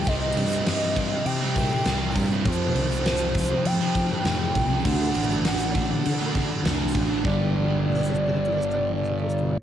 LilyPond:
<<
  \new Staff \with { instrumentName = "Soft synth lead" } { \time 4/4 \key d \phrygian \tempo 4 = 100 ees''2 g''4. r8 | c''2 g''2 | fis''2. r4 | d''1 | }
  \new Staff \with { instrumentName = "Distorted electric guitar" } { \clef bass \time 4/4 \key d \phrygian <c g c'>8. <g c'>16 <c g c'>8 <c g c'>8. <g c'>16 <c g c'>8 <c g c'>8. <g c'>16 | <f, c f>8. <c f>16 <f, c f>8 <f, c f>8. <c f>16 <f, c f>8 <f, c f>8. <c f>16 | <d a d'>8. <a d'>16 <d a d'>8 <d a d'>8. <a d'>16 <d a d'>8 <d a d'>8. <a d'>16 | <g, d g>1 | }
  \new Staff \with { instrumentName = "Fingered electric bass" } { \clef bass \time 4/4 \key d \phrygian c,8 g,4. c4 c,8 g,8 | f,8 c,4. f4 f,8 c,8 | d,8 a,,4. d4 c,8 a,,8 | g,,1 | }
  \new DrumStaff \with { instrumentName = "Drums" } \drummode { \time 4/4 <cymc bd>8 cymc8 <cymc sn>8 <cymc bd>8 cymc8 <cymc bd>8 <cymc sn>8 <cymc bd>8 | <cymc bd>8 cymc8 <cymc sn>8 <cymc bd>8 cymc8 <cymc bd>8 <cymc sn>8 <cymc bd>8 | <cymc bd>8 cymc8 <cymc sn>8 <cymc bd>8 cymc8 <cymc bd>8 <cymc sn>8 <cymc bd>8 | bd4 r4 r4 r4 | }
>>